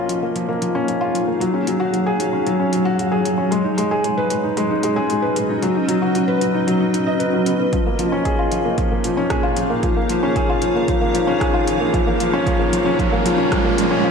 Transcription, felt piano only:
Already playing: F3 A#3 C#4 F4
0.09 F3
0.23 A#3
0.36 F3
0.49 A#3
0.62 F3
0.75 C#4
0.88 F3
1.01 F4
1.14 F3
1.27 A#3
1.40 F#3
1.54 C#4
1.67 F#3
1.80 F#4
1.93 F#3
2.06 G#4
2.20 F#3
2.33 C#4
2.46 F#3
2.60 C#4
2.72 F#3
2.85 F#4
2.99 F#3
3.12 G#4
3.25 F#3
3.38 C#4
3.51 G#3
3.64 D#4
3.78 G#3
3.91 G#4
4.04 G#3
4.18 B4
4.31 G#3
4.43 D#4
4.57 G#3
4.70 D#4
4.83 G#3
4.96 G#4
5.09 G#3
5.22 B4
5.36 G#3
5.49 D#4
5.62 F#3
5.75 D#4
5.88 F#3
6.02 F#4
6.15 F#3
6.28 B4
6.41 F#3
6.54 D#4
6.67 F#3
6.80 D#4
6.93 D#4
7.07 D#5
7.20 B4
7.33 F#3
7.46 B3
7.59 B3
7.73 F3
7.86 A#3
7.99 F3
8.12 C#4
8.25 G#4
8.39 F4
8.52 F3
8.65 A#3
8.78 F3
8.91 A#3
9.04 F3
9.17 C#4
9.30 G#4
9.43 F4
9.57 F3
9.70 A#3
9.83 F3
9.96 A#3
10.10 F3
10.23 C#4
10.36 G#4
10.49 F4
10.63 F3
10.76 A#3
10.88 F3
11.01 A#3
11.14 F3
11.27 C#4
11.40 G#4
11.54 F4
11.67 F3
11.80 A#3
11.93 F3
12.07 A#3
12.20 F3
12.33 C#4
12.46 F3
12.59 A#3
12.73 F3
12.86 C#4
12.99 F3
13.12 A#3
13.25 F3
13.38 C#4
13.52 F3
13.65 A#3
13.78 F3
13.91 C#4
14.04 F3

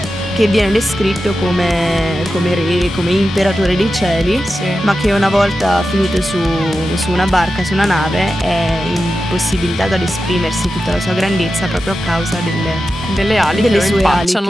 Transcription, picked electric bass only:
0.05 F#1
0.59 C#2
0.87 C#2
1.14 F#1
1.71 F#1
1.98 F#1
2.26 F#1
2.81 E1
3.10 F#1
3.38 E2
3.65 D2
3.93 D2
4.21 D2
4.50 D2
5.04 A2
5.33 A1
5.62 D2
6.17 D2
6.44 D2
6.74 D2
7.29 B1
7.58 D2
7.86 D2
8.14 G#1
8.40 A1
8.68 A1
8.98 A1
9.52 E2
9.80 E1
10.10 A1
10.64 A1
10.92 A1
11.21 A1
11.77 F#1
12.07 A1
12.35 A1
12.63 D2
12.88 E1
13.17 E1
13.47 E1
14.00 B1

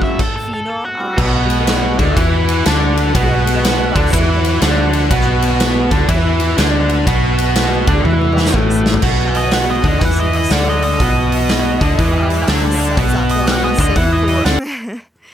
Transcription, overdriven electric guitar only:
Already playing: F#2 C#3 F#3
1.18 B2 B3
1.98 D3 D4
2.16 E3 E4
2.65 D3 D4
3.14 B2 B3
3.95 D3 D4
4.12 E3 E4
4.62 D3 D4
5.10 B2 B3
5.91 D3 D4
6.08 E3 E4
6.57 D3 D4
7.06 B2 B3
7.88 D3 D4
8.05 E3 E4
8.54 A2 A3
9.02 B2 B3
9.84 D3 D4
10.01 E3 E4
10.51 D3 D4
11.01 B2 B3
11.81 D3 D4
11.99 E3 E4
12.48 D3 D4
12.97 B2 B3
13.78 D3 D4
13.96 E3 E4
14.45 D3 D4

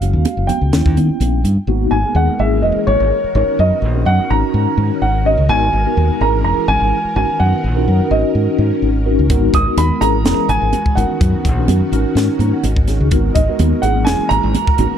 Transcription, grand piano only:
Already playing: F5
0.47 G5
1.91 G#5
2.16 F#5
2.40 E5
2.62 D#5
2.87 C#5
3.36 C#5
3.60 D#5
4.06 F#5
4.30 A#5
5.02 F#5
5.26 D#5
5.49 G#5
6.21 A#5
6.44 A#5
6.68 G#5
7.16 G#5
7.40 F#5
8.11 D#5
9.55 D#6
9.78 B5
10.01 A#5
10.49 G#5
10.95 F#5
13.35 D#5
13.82 F#5
14.05 G#5
14.29 A#5

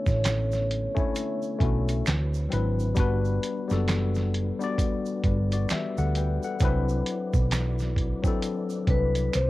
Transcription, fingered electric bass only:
0.08 A1
1.61 B1
2.08 D2
2.53 G#1
2.98 G1
3.71 F#1
5.25 G1
5.71 muted fingered electric bass stroke
5.98 D2
6.61 C2
7.35 B1
8.88 C2
9.35 C2

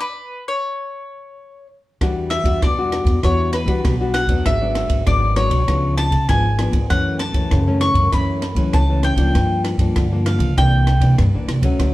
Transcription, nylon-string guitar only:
2.01 E3 G3 D4 F#4
2.44 G3 D4 F#4
2.62 B2
2.78 G3 D4 F#4
3.23 E3 G3 D4 F#4
3.68 G3 D4 F#4
3.84 B2
4.00 G3 D4 F#4
4.29 F#3 B3 D4
4.45 G#2
4.62 F#3 B3 D4
5.07 G#2 F#3 B3 D4
5.36 F#3 B3 D4
5.68 C#3 F3 B3 D4
6.28 G#2 F3 B3 D4
6.59 F3 B3 D4
6.90 F#2 E3 A3 C#4
7.34 E3 A3 C#4
7.51 C#3
7.67 E3 A3 C#4
8.13 F#2 E3 A3 C#4
8.57 E3 A3 C#4
8.74 C#3
8.89 E3 A3 C#4
9.18 F3 A#3 D4
9.35 G2
9.79 F3 A#3 D4
9.96 D3
10.12 F3 A#3 D4
10.57 C3 E3 A#3 D4
11.01 E3 A#3 D4
11.18 G2
11.35 E3 A#3 D4
11.63 F#3 A3 C#4
11.79 D3

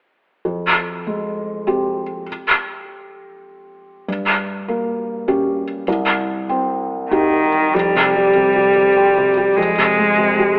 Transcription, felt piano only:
0.45 F2
1.07 G#3
1.67 C4 G4
4.08 G2
4.68 A#3
5.28 C#4 G4
5.88 C2
6.49 C4
7.11 D#4 G4
7.75 F2
7.95 C3
8.16 G3
8.36 C3
8.56 G4
8.76 C3
8.96 C4
9.18 C3
9.37 G4
9.58 F2
9.78 C3
9.99 G#3
10.18 C3
10.39 G4

